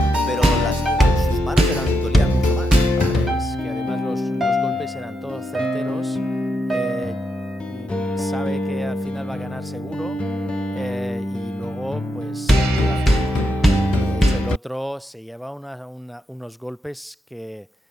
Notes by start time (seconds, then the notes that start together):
Already playing: D2 G3 A#3 D4 G4 G5
0.01 tambourine
0.13 G3 A#3 D4 G4 A#5, tambourine
0.29 tambourine
0.42 E1 G2 D3 G3 A#3 D4 G4 A#5, kick, snare, clap, tambourine
0.72 G3 A#3 D4 G4, tambourine
0.86 G5, tambourine
0.99 F1 F3 C4 F4 A4 A5, kick, floor tom, tambourine
1.15 tambourine
1.29 C4 F4 A4
1.57 F3 C4 F4 A4, kick, snare, clap, tambourine
1.72 tambourine
1.86 C4 F4 A4, floor tom, tambourine
2.01 tambourine
2.15 C2 F3 C4 F4 A4, kick, floor tom, tambourine
2.30 tambourine
2.43 C4 F4 A4, floor tom, tambourine
2.57 tambourine
2.71 C2 F3 C4 F4 A4, kick, snare, clap, tambourine
3.00 C4 F4 A4, mid tom, tambourine
3.15 floor tom, tambourine
3.27 C3 C4 G5
3.59 D#4
3.87 G3
4.41 C4 F5
4.72 G2
5.29 D#4
5.55 C3 D#5
5.59 C4
5.88 D#4
6.15 G3
6.70 C4 D#5
7.03 G2
7.60 D#4
7.89 G2 G3 A#3 D4 A#4
8.19 D4
8.46 G3
9.05 A#3
9.33 D3
9.92 D4
10.19 G2 A#3
10.49 D4
10.76 G3
11.35 A#3
11.63 D3
11.92 A2
12.21 A#2
12.49 C2 C3 G3 C4 D#4 G4, kick, snare, floor tom, crash
12.76 C4 D#4 G4, floor tom
13.06 G3 C4 D#4 G4 A4, kick, snare, floor tom
13.35 C4 D#4 G4, floor tom
13.64 G2 C3 G3 C4 D#4 G4, kick, snare, floor tom
13.93 C4 D#4 G4, floor tom
14.21 G3 C4 D#4 G4, kick, snare, floor tom
14.49 C4 D#4 G4, floor tom